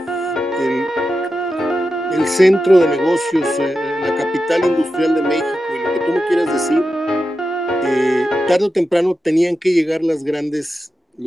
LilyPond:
<<
  \new Staff \with { instrumentName = "Transistor combo organ" } { \time 4/4 \key bes \minor \tempo 4 = 197 f'4 r8 bes'8~ \tuplet 3/2 { bes'4 bes'8~ bes'8 f'4 } | \tuplet 3/2 { f'4 ees'8~ ees'8 f'4 } f'4 r4 | f'4. bes'8~ \tuplet 3/2 { bes'4 bes'8 } aes'8 bes'8 | a'2. r4 |
f'4. aes'8 bes'4. bes'8 | aes'4 f'4 ees'8 ees'4 r8 | f'4. aes'2 bes'8 | }
  \new Staff \with { instrumentName = "Upright piano" } { \time 4/4 \key bes \minor r4 <des' f' bes'>8 r4. <des' f' bes'>8 r8 | r4 <c' f' a'>8 r4. <c' f' a'>8 r8 | r4 <des' f' bes'>8 r4. <des' f' des''>8 r8 | r4 <c' f' a'>8 r4. <c' f' c''>8 r8 |
r4 <des' f' bes'>8 r4. <des' f' bes'>8 r8 | r4 <c' ees' aes'>8 r4. <c' ees' aes'>8 r8 | r4 <des' f' bes'>8 r4. <des' f' bes'>8 r8 | }
>>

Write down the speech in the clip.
eh, el, centro de negocios, la capital industrial de México y lo que tú me quieras decir, tarde o temprano tenían que llegar los grandes